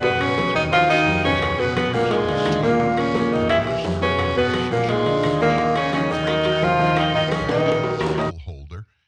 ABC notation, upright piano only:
X:1
M:4/4
L:1/8
Q:1/4=173
K:Ebm
V:1 name="Upright piano"
[C,Cc]2 [C,Cc]2 [E,EG] [E,EG]2 [C,Cc]- | [C,Cc] [C,Cc]2 [B,,B,B]2 [=D,=DF]2 [B,,B,B] | [B,,B,B]2 [B,,B,B]2 [=E,=E=G] [E,EG]2 [C,Cc]- | [C,Cc] [C,Cc]2 [B,,B,B]2 [=D,=DF]2 [E,Ee] |
[E,Ee]2 [E,Ee]2 [G,GB] [G,GB]2 [E,Ee]- | [E,Ee] [E,Ee]2 [E,Ee]2 [G,GB]2 [E,Ee] |]